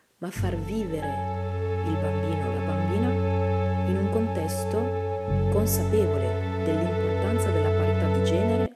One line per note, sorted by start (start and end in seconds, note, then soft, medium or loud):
0.37 0.96 F#1 soft
0.37 5.25 F#2 soft
0.37 5.25 A4 soft
0.37 5.25 C#5 soft
0.37 5.25 G#5 soft
1.02 4.92 G#5 soft
5.28 5.85 F#1 soft
5.28 8.66 F#2 soft
5.28 8.66 A4 soft
5.28 8.66 B4 soft
5.28 8.66 E5 soft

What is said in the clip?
ma far vivere il bambino o la bambina in un contesto consapevole dell'importanza della parità di genere